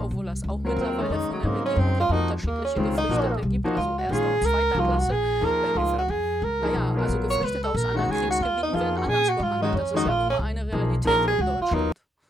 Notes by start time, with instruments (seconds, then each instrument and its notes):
0.11 upright bass C2
0.44 upright bass C#2
0.65 grand piano F#3 C4 F4 A#4
0.77 upright bass D#2
0.81 tenor saxophone C4
0.98 grand piano D#3 G#3 C#4 D#4, tenor saxophone C#4
1.10 upright bass F2, tenor saxophone D#4
1.30 tenor saxophone F#3, muted upright bass stroke
1.43 upright bass G#2, grand piano C#3 F#3 C4 D#4, tenor saxophone A#3
1.66 tenor saxophone C#4
1.76 upright bass F#2, tenor saxophone C4
2.00 tenor saxophone F4
2.09 upright bass F2, grand piano F3 A#3 D#4 F#4, tenor saxophone D#4
2.33 tenor saxophone F#3
2.43 upright bass D#2, tenor saxophone A#3
2.65 tenor saxophone C#4
2.76 upright bass C#2, grand piano D#3 G#3 C#4 F4, tenor saxophone C4
2.98 tenor saxophone D#4
3.09 upright bass A#1, grand piano F3 A#3 D#4 F#4
3.43 upright bass C2
3.64 grand piano F3 A#3 D#4 F#4, muted upright bass stroke
3.77 upright bass C#2, tenor saxophone F4
3.99 tenor saxophone F#4
4.09 upright bass A#1, grand piano D#3 G#3 C#4 F4, tenor saxophone G#4
4.42 upright bass C#2, tenor saxophone A#4
4.74 upright bass C2, grand piano F3 A#3 D#4 F#4
4.79 tenor saxophone F4
4.99 tenor saxophone F#4
5.09 upright bass A#1, tenor saxophone G#4
5.41 upright bass D#2, grand piano F3 A#3 D#4 G#4, tenor saxophone A#4
5.75 upright bass C#2, tenor saxophone F4
5.98 tenor saxophone F#4
6.08 upright bass F2, tenor saxophone G#4
6.42 upright bass C#2, tenor saxophone A#4
6.62 grand piano F3 A#3 D#4 G#4
6.74 upright bass B1
6.96 grand piano F#3 B3 F4 A#4
7.08 upright bass A#1
7.30 tenor saxophone C#5
7.41 upright bass C#2, tenor saxophone B4
7.64 tenor saxophone A4
7.75 upright bass A#1, tenor saxophone A#4
7.94 grand piano D#3 G#3 C#4 F#4, tenor saxophone F#4
8.08 upright bass C#2, tenor saxophone G#4
8.31 tenor saxophone F#4
8.40 upright bass D#2, tenor saxophone F4
8.63 tenor saxophone D#4
8.73 upright bass F2, grand piano F3 A#3 D#4 G#4, tenor saxophone F4
8.97 tenor saxophone F#4
9.06 upright bass A#2, tenor saxophone G#4
9.29 tenor saxophone F#4
9.39 upright bass G#2, tenor saxophone F4
9.61 grand piano D#3 G#3 C#4 F#4, tenor saxophone D#4
9.73 upright bass F2, tenor saxophone C#4
9.94 grand piano D#3 G#3 C#4 F#4, tenor saxophone D#4
10.05 upright bass A#1, tenor saxophone F4
10.30 tenor saxophone C#4
10.39 upright bass C#2
10.72 upright bass B1, grand piano F3 A#3 D#4 G#4
11.04 upright bass A#1, grand piano F3 A#3 D#4 G#4, tenor saxophone A#4
11.28 tenor saxophone G#4
11.38 upright bass C#2, tenor saxophone F#4
11.60 tenor saxophone F4, muted upright bass stroke
11.71 upright bass D#2, grand piano F#3 B3 F4 A#4, tenor saxophone D#4